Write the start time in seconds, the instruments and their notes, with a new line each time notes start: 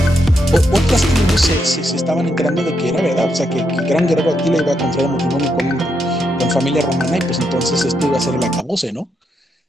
Already playing: analog synth bass F1, clean electric guitar F3 C4, supersaw synth C4 E4 F4 A4 C5, soft synth lead D5
0.00 clean electric guitar A4
0.07 high woodblock
0.16 closed hi-hat
0.27 analog synth bass F1, supersaw synth C4 E4 F4 A4 F5, kick
0.36 soft synth lead D5, closed hi-hat
0.47 closed hi-hat
0.56 soft synth lead C5, kick, closed hi-hat, open hi-hat, high woodblock
0.63 closed hi-hat
0.77 soft synth lead A#4, snare, closed hi-hat
0.90 snare
0.96 clean electric guitar F3 C4 E4 A4, soft synth lead A4, closed hi-hat
1.03 snare
1.08 analog synth bass F1, supersaw synth C4 E4 F4 A4 C5
1.17 snare, closed hi-hat
1.27 analog synth bass F1, clean electric guitar F3 C4 E4 C5, supersaw synth C4 E4 F4 A4 E5, snare
1.37 kick, closed hi-hat, high woodblock
1.44 snare
1.55 clean electric guitar F3 G4 A4 E5, supersaw synth C4 F4 G4 A4 E5, soft synth lead C5, closed hi-hat
1.77 closed hi-hat
1.88 supersaw synth C4 F4 G4 A4 E5
1.97 soft synth lead C5, closed hi-hat
2.08 closed hi-hat
2.17 soft synth lead A#4, closed hi-hat
2.21 closed hi-hat
2.24 closed hi-hat
2.37 supersaw synth C4 F4 G4 A4 F5, soft synth lead C5, finger snap, closed hi-hat
2.49 high woodblock
2.57 clean electric guitar F3 G4 A4 E5, supersaw synth C4 F4 G4 A4 E5, soft synth lead A4, closed hi-hat
2.78 closed hi-hat
2.97 clean electric guitar F3 E4 G4 A4, closed hi-hat
3.16 clean electric guitar F3 G4 A4 E5, supersaw synth C4 F4 G4 A4 D5, soft synth lead E5, closed hi-hat
3.38 closed hi-hat
3.49 supersaw synth C4 F4 G4 A4 G5
3.58 soft synth lead E5, closed hi-hat
3.69 closed hi-hat
3.78 soft synth lead D5, closed hi-hat, high woodblock
3.82 closed hi-hat
3.85 closed hi-hat
3.99 soft synth lead E5, finger snap, closed hi-hat
4.18 clean electric guitar F3 E4 G4 A4, soft synth lead D5, closed hi-hat
4.30 supersaw synth C4 F4 G4 A4 D5
4.39 closed hi-hat
4.50 supersaw synth C4 F4 G4 A4 F5
4.58 clean electric guitar F3 E4 G4 A4, closed hi-hat, high woodblock
4.77 clean electric guitar F3 C4 D4 A#4, supersaw synth F3 C4 F4 G4 A#4 F5, soft synth lead G5, closed hi-hat
4.99 closed hi-hat
5.10 supersaw synth F3 C4 F4 G4 A#4 F5
5.19 soft synth lead G5, closed hi-hat
5.31 closed hi-hat
5.40 soft synth lead F5, closed hi-hat
5.43 closed hi-hat
5.46 closed hi-hat
5.60 supersaw synth F3 C4 F4 G4 A#4 G5, soft synth lead G5, finger snap, closed hi-hat
5.71 high woodblock
5.79 clean electric guitar F3 C4 D4 A#4, supersaw synth F3 C4 F4 G4 A#4 F5, soft synth lead F5, closed hi-hat
6.00 closed hi-hat
6.19 clean electric guitar F3 C4 D4 A#4, closed hi-hat
6.38 clean electric guitar F3 C4 D4, supersaw synth F3 C4 F4 G4 A#4 E5, soft synth lead F5, closed hi-hat
6.42 clean electric guitar A#4
6.51 high woodblock
6.60 closed hi-hat
6.72 supersaw synth F3 C4 F4 G4 A#4 A5
6.80 soft synth lead F5, closed hi-hat
6.92 closed hi-hat
7.01 soft synth lead E5, closed hi-hat, high woodblock
7.04 closed hi-hat
7.07 closed hi-hat
7.21 soft synth lead C5, finger snap, closed hi-hat
7.40 clean electric guitar F3 C4 D4 A#4, soft synth lead A#4, closed hi-hat
7.52 supersaw synth F3 C4 F4 G4 A#4 F5
7.61 closed hi-hat
7.71 clean electric guitar F3 C4 D4 C5, supersaw synth F3 C4 F4 G4 A#4 F5
7.81 closed hi-hat, high woodblock
7.99 clean electric guitar F3 A#3 D4, supersaw synth F3 C4 F4 A4 A#4 D5, soft synth lead A5, closed hi-hat
8.03 clean electric guitar A5
8.22 closed hi-hat
8.33 supersaw synth F3 C4 F4 A4 A#4 D5
8.42 soft synth lead A5, closed hi-hat
8.53 closed hi-hat